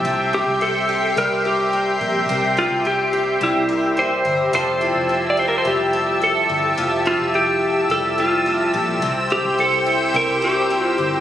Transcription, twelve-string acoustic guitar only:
X:1
M:4/4
L:1/8
Q:1/4=107
K:F
V:1 name="Twelve-string acoustic guitar"
C, G C G G, B C B | [C,B] G C G G, B C B | [F,A] E C E G, A C A | [F,A] E C2 G, A C A |
C, E C E G, B C B |]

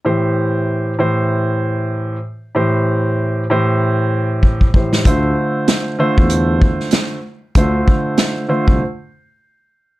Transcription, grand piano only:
X:1
M:4/4
L:1/8
Q:"Swing 16ths" 1/4=96
K:Am
V:1 name="Grand piano"
[A,,E,Gc]3 [A,,E,Gc]4 z | [A,,E,Gc]3 [A,,E,Gc]4 [A,,E,Gc] | [D,A,Fc]3 [D,A,Fc]4 z | [D,A,Fc]3 [D,A,Fc] z4 |]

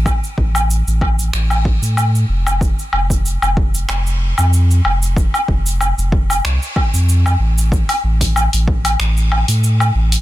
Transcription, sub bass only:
X:1
M:4/4
L:1/16
Q:"Swing 16ths" 1/4=94
K:Flyd
V:1 name="Sub bass" clef=bass
A,,, z A,,,3 A,,,3 A,,,3 A,,3 F,,,2- | F,,, z F,,,3 F,,,3 F,,,3 F,,3 F,,,2- | F,,, z F,,,3 F,,,3 C,, z2 F,,3 A,,,2- | A,,, z A,,,3 A,,,3 A,,,3 A,,3 A,,,2 |]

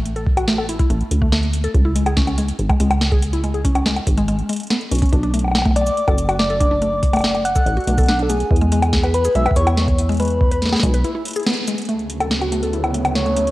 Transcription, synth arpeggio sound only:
X:1
M:4/4
L:1/16
Q:1/4=142
K:Dlyd
V:1 name="Synth arpeggio sound"
z A z F A, A E E A, z2 A, A, z2 A | z E G, G C C G, z2 G, G, z2 G z E | G, G C C G, z2 G, G, z G, z B, z C C | D D A, z2 A, A, z2 A z F A, A D D |
A, z2 A, A, z2 A z F A, A D D A, z | z G, G, z2 B z G G, B E E G, z2 G, | G, z2 B z G G, B E E z G B, z G, z | A, z2 A z F A, A E E A, z2 A, A, z |]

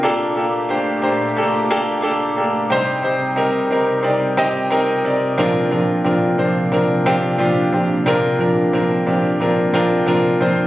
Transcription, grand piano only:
X:1
M:4/4
L:1/8
Q:1/4=90
K:Gm
V:1 name="Grand piano"
[B,DGA] [B,DGA] [B,DGc] [B,DGc] [B,DGA] [B,DGA] [B,DGA] [B,DGA] | [CEGc] [CEGc] [CEGB] [CEGB] [CEGd] [CEGe] [CEGB] [CEGd] | [CDFB] [CDFB] [CDFB] [CDFc] [CDFB] [CDFG] [CDFG] [CDFG] | [CDFB] [CDFB] [CDFB] [CDFG] [CDFB] [CDFB] [CDFB] [CDFc] |]
V:2 name="Grand piano" clef=bass
B,,3 z4 z | [C,G,]3 z4 z | [B,,F,]3 z4 z | [B,,F,]3 z4 z |]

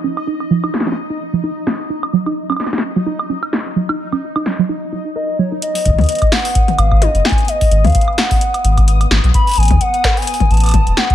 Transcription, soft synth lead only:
X:1
M:4/4
L:1/16
Q:"Swing 16ths" 1/4=129
K:G#dor
V:1 name="Soft synth lead"
z16 | z16 | z12 d2 c2 | d4 d2 f4 e2 d2 g2 |
d3 e3 f8 z2 | b2 g2 f3 g3 =a4 f2 |]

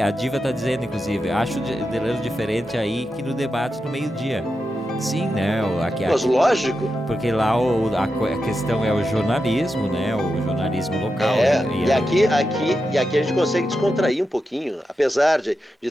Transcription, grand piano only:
X:1
M:3/4
L:1/16
Q:1/4=102
K:C#dor
V:1 name="Grand piano"
D B D C c G c G E z C z | D B D C c G c G E z C z | =D =A D =C =c =G c G E z C G | =D =A D =C =c =G c G E z C G |
=D B D =C =c =G c G E G C G | =D B D =C =c =G c G E G C G | D A D ^B, ^B G B G F G B, G | D A D ^B, ^B G B G F G B, G |]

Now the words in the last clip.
A Diva tá dizendo, inclusive, acho o Delano diferente aí que no debate do meio-dia. Sim, né? Aqui, Mas lógico. Porque lá o, a, a, questão é o jornalismo, né? O jornalismo local. É, né? e, e, aqui, aqui, e aqui a gente consegue descontrair um pouquinho, apesar de, de